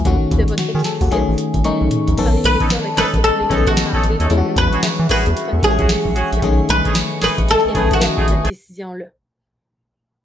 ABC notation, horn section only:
X:1
M:4/4
L:1/16
Q:"Swing 16ths" 1/4=113
K:Bmix
V:1 name="Horn section"
z16 | z3 [CDA] z2 [CDA] z3 [CDA] z2 [CDA] z [CDA] | z3 [CFG] z2 [CFG] z4 [CFG] z2 [CFG] z | z3 [A,CDG] z2 [A,CDG] z3 [A,CDG] z2 [A,CDG] z [A,CDG] |]